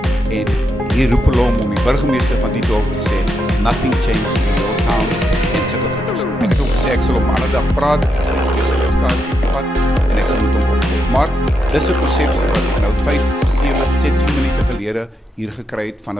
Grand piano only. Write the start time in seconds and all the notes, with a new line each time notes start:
0.04 C4
0.25 C4
0.36 C4
0.47 G4
0.58 C4
0.69 C4
0.80 G#4
0.90 C4
1.01 C4
1.12 G#4
1.23 C4
1.33 C4
1.44 C5
1.55 C4
1.66 C4
1.76 C5
1.87 C4
1.98 C4
2.09 C5
2.20 C4
2.31 C4
3.06 C5
3.17 F4
3.28 F4
3.39 C5
3.49 F4
3.71 F4
3.82 F4
3.92 A#4
4.03 F4
4.14 F4
4.25 C5
4.36 F4
4.47 F4
4.57 C5
4.68 F4
4.79 F4
4.90 D#5
5.00 F4
5.11 F4
5.22 D#5
5.33 F4
5.43 F4
5.54 C5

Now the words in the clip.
en hier roep hulle hom om die burgemeester van die dorp te sê nothing changed in your town en sulke goeters. Ek het hom gesê ek sal hom ander dag praat, ek het sy besigheidskaartjie gevat en ek sal met hom opvolg. Maar dis 'n persepsie wat ek nou 5, 7, 10 minute gelede hier gekry het van